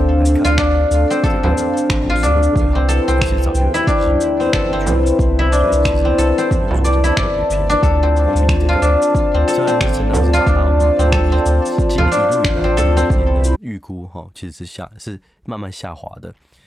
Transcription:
Already playing: D2 C4 D4 F4 A4 D5 F5
0.25 cabasa
0.44 D2 F4, cabasa
0.58 D4, finger snap, kick, cabasa
0.91 D2, cabasa
1.10 C4, cabasa
1.24 A4, kick, cabasa
1.43 D2 C4, frame drum
1.58 cabasa
1.77 cabasa
1.89 A1, finger snap, kick, cabasa
2.09 F4
2.23 D2 D4, cabasa
2.43 cabasa
2.55 C2 E4 B4 C5 G5, kick, cabasa
2.75 C4
2.88 A4, cabasa
3.08 C2 C4, cabasa
3.21 finger snap, kick, cabasa
3.54 C2, cabasa
3.74 E4, cabasa
3.87 D4, kick, cabasa
4.07 C2
4.21 cabasa
4.40 C4, cabasa
4.53 G1 A4, finger snap, kick, cabasa
4.73 C4
4.86 C2, frame drum, cabasa
5.07 cabasa
5.19 C2 A5, kick, cabasa
5.39 E4
5.52 D4, cabasa
5.72 C2, cabasa
5.85 finger snap, kick, cabasa
6.05 C4
6.18 C2 A4, cabasa
6.38 C4, cabasa
6.51 kick, cabasa
6.70 C2, frame drum
6.84 D5, cabasa
7.04 E4, cabasa
7.17 G1 D5, finger snap, kick, cabasa
7.50 G1, cabasa
7.70 D4, cabasa
7.83 D2 F4 A4 C5 D5, kick, cabasa
8.03 C4
8.17 cabasa
8.35 D2, cabasa
8.49 finger snap, kick, cabasa
8.69 F4
8.82 D2 D4, cabasa
9.02 cabasa
9.15 kick, cabasa
9.34 D2 C4
9.48 A4, cabasa
9.67 C4, cabasa
9.81 A1, finger snap, kick, cabasa
10.13 D2, frame drum, cabasa
10.33 F4, cabasa
10.46 D2 D4, kick, cabasa
10.80 cabasa
10.99 D2 C4, cabasa
11.12 A4, finger snap, kick, cabasa
11.32 C4
11.46 D2, cabasa
11.66 cabasa
11.78 kick, cabasa
11.98 D2 F4, frame drum
12.11 D4, cabasa
12.32 cabasa
12.44 A1, finger snap, kick, cabasa
12.64 C4
12.77 D2 A4, cabasa
12.97 C4, cabasa
13.10 C2 E4 G5 B5, kick, cabasa
13.44 cabasa

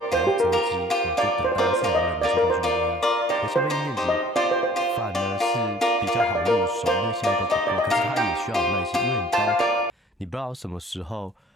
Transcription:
Already playing: D5
0.12 F4 G4 C5
0.27 G4
0.40 A#4
0.52 F4 G4 A#4
0.90 F4 G4 C5
1.17 F4 A#4 D5
1.45 C5
1.52 C5
1.58 F4 A#4 C5 D5
1.67 C5
1.73 C5
1.82 F4 A#4 C5 D5
1.95 D#5
2.21 F4 A#4 D5
2.37 A#4
2.50 C5
2.63 F4 A#4 D5
3.02 F4 A#4 D5
3.29 D#4 G4 C5 D5
3.56 C5
3.70 D#4 G4 C5
3.97 D#4 G4 C5
4.09 D#5
4.36 F4 G4 C5 D5
4.51 C5
4.63 C5
4.76 F4 G4 C5
5.15 F4 G4 D5
5.40 F4 A#4 D5
5.81 F4 A#4 D5
6.07 F4 A#4 D5
6.20 F5
6.35 D5
6.45 F4 A#4 D5
6.86 F4 A#4 C5 D5
7.23 F4 A#4 D5
7.50 D#4 G4 C5 D#5
7.67 D5
7.78 D#5
7.90 D#4 G4 A#4 F5
8.16 D#4 G4 C5 G5
8.54 F4 G4 C5
8.94 F4 G4 C5
9.32 F4 G4 C5 A5
9.48 F5
9.59 F4 A#4 D5

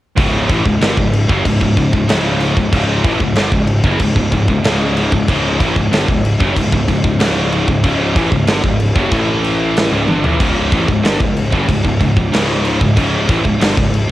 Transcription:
0.17 C#1 C#2 G#2 C#3, kick, crash
0.48 A1 A2 E3, kick, crash
0.65 C#1 C#2 G#2, kick
0.81 G1 G2 D3, snare, crash
0.97 C#1 C#2 G#2, kick
1.13 crash
1.29 F#1 F#2 C#3, kick
1.44 C#1 C#2 G#2, kick, crash
1.60 C#1 C#2 G#2, kick
1.77 C#1 C#2 G#2, kick, crash
1.93 C#1 C#2 G#2, kick
2.09 C#1 C#2 G#2 C#3, snare, crash
2.40 crash
2.56 C#1 C#2 G#2, kick
2.72 C#1 C#2 G#2 C#3, kick, crash
3.04 A1 A2 E3, kick, crash
3.20 C#1 C#2 G#2, kick
3.36 G1 G2 D3, snare, crash
3.52 C#1 C#2 G#2, kick
3.67 crash
3.84 F#1 F#2 C#3, kick
3.99 C#1 C#2 G#2, kick, crash
4.16 C#1 C#2 G#2, kick
4.32 C#1 C#2 G#2, kick, crash
4.48 C#1 C#2 G#2, kick
4.64 C#1 C#2 G#2 C#3, snare, crash
4.97 crash
5.12 C#1 C#2 G#2, kick
5.28 C#1 C#2 G#2 C#3, kick, crash
5.60 A1 A2 E3, kick, crash
5.76 C#1 C#2 G#2, kick
5.91 G1 G2 D3, snare, crash
6.08 C#1 C#2 G#2, kick
6.25 crash
6.40 F#1 F#2 C#3, kick
6.56 C#1 C#2 G#2, kick, crash
6.72 C#1 C#2 G#2, kick
6.88 C#1 C#2 G#2, kick, crash
7.04 C#1 C#2 G#2, kick
7.20 C#1 C#2 G#2 C#3, snare, crash
7.52 crash
7.68 C#1 C#2 G#2, kick
7.84 C#1 C#2 G#2 C#3, kick, crash
8.16 A1 A2 E3, kick, crash
8.32 C#1 C#2 G#2, kick
8.47 G1 G2 D3, snare, crash
8.63 C#1 C#2 G#2, kick
8.80 crash
8.96 F#1 F#2 C#3, kick
9.11 A1 A2 E3 A3, kick, crash
9.44 crash
9.77 snare, crash
9.91 C#1 C#2 G#2
10.07 G1 G2 D3, high tom
10.23 A1 A2 E3, floor tom
10.39 C#1 C#2 G#2 C#3, kick, crash
10.71 A1 A2 E3, kick, crash
10.87 C#1 C#2 G#2, kick
11.03 G1 G2 D3, snare, crash
11.20 C#1 C#2 G#2, kick
11.37 crash
11.51 F#1 F#2 C#3, kick
11.68 C#1 C#2 G#2, kick, crash
11.83 C#1 C#2 G#2, kick
11.99 C#1 C#2 G#2, kick, crash
12.16 C#1 C#2 G#2, kick
12.32 C#1 C#2 G#2 C#3, snare, crash
12.65 crash
12.81 C#1 C#2 G#2, kick
12.96 C#1 C#2 G#2 C#3, kick, crash
13.28 A1 A2 E3, kick, crash
13.43 C#1 C#2 G#2, kick
13.59 G1 G2 D3, snare, crash
13.76 C#1 C#2 G#2, kick
13.94 crash

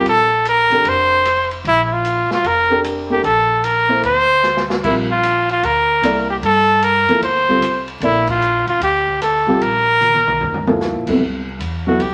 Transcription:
0.04 A#1, ride
0.09 A4
0.45 A#4, hi-hat pedal, ride
0.70 A1 D4 G4 A4 A#4, ride
0.84 F1, ride
0.89 C5
1.25 cross-stick, hi-hat pedal, ride
1.51 ride
1.64 A#1 E4, ride
1.84 E4
1.93 F4
2.05 hi-hat pedal, ride
2.31 F4, snare
2.44 F1 A#4, ride
2.70 D4 G4 A4 A#4
2.84 cross-stick, hi-hat pedal, ride
3.10 A3 D4 G4 A#4
3.23 A#1 A4, ride
3.64 A#4, hi-hat pedal, ride
3.89 A#3 E4 A4 C5
4.03 D2 C5, ride
4.43 snare, hi-hat pedal
4.57 snare
4.70 snare
4.83 A#1 G3 C4 E4 F4 A#4, kick, crash
5.11 F4
5.23 hi-hat pedal, ride
5.49 F4, ride
5.63 D2 A#4, ride
6.02 C2 A#3 E4 A4 D5, cross-stick, hi-hat pedal, ride
6.30 G4
6.42 G2 A4, ride
6.82 A#4, hi-hat pedal, ride
7.09 F3 A#3 E4 A4, muted upright bass stroke, ride
7.21 D2 C5, ride
7.49 G3 C4 F4 A4
7.61 C2, cross-stick, hi-hat pedal, ride
7.88 ride
8.00 A#1 A#3 E4 A4 D5, ride
8.27 F4, kick, crash
8.42 hi-hat pedal
8.67 A1 F4, ride
8.80 D2 G4, ride
9.08 kick
9.22 A4, cross-stick, hi-hat pedal, ride
9.47 C2 G3 C4 F4 G4
9.60 A#1 A#4, ride
10.01 hi-hat pedal, mid tom
10.14 mid tom
10.26 B1, mid tom
10.40 D2, floor tom
10.54 floor tom
10.67 F3 A#3 E4 A4, floor tom
10.81 snare, hi-hat pedal
10.93 A#2
11.06 G2 C3 F#3 B3 E4 A4, kick, crash
11.20 C2
11.59 E2, hi-hat pedal, ride
11.87 F#3 B3 E4 F#4 A4
12.00 C2 G4, ride

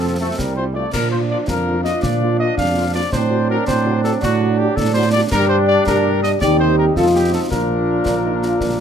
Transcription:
Already playing: F2 F3 C4 A4
0.02 C4 F4
0.20 A3 C4 F4 A4
0.38 C2 G3 A#4, concert bass drum, snare
0.57 C4 F4 C5
0.73 A3 C4 F4 D5
0.92 A#2 F3 D4 A#4, concert bass drum, snare, crash
1.12 A#3 D4 F4 C5
1.30 A#3 D4 F4 D5
1.48 F2 F4 A#4, concert bass drum, snare
1.67 A#3 D4 F4
1.84 A#3 D4 F4 D#5, snare
2.03 A#2 D5, concert bass drum, snare
2.22 A#3 D4 F4
2.39 A#3 D4 F4 D#5
2.57 F2 D4 F5, concert bass drum, snare
2.75 A#3 D4 F4
2.94 A#3 D4 F4 D5
3.10 A2 F#3 C4 D4 C5, concert bass drum, snare
3.30 D4 F#4
3.49 D4 F#4 A#4
3.67 A2 C4 C5, concert bass drum, snare
3.86 D4 F#4
4.04 D4 F#4 A4, snare
4.21 A2 D4 F#4, concert bass drum, snare
4.41 D4 F#4
4.59 D4 F#4 G4
4.76 A2 A4, concert bass drum, snare
4.94 D4 F#4 C5
5.12 D4 F#4 D5
5.32 G2 G3 D4 G4 A#4, concert bass drum, snare, crash
5.49 C5
5.67 D5
5.86 G2 D4 G4 A#4, concert bass drum, snare
6.23 D#5, snare
6.41 D#2 C4 D#4 G4 D5, concert bass drum, snare
6.60 C5
6.78 A#4
6.96 F2 F3 C4 D#4 F4 A4, concert bass drum, snare
7.15 G4
7.33 A4
7.49 A#1 F3 A#3 D4 F4 A#4, concert bass drum, snare
8.06 A#1 D4, concert bass drum, snare
8.24 D#4
8.43 F4, snare
8.60 A#1 D4, concert bass drum, snare

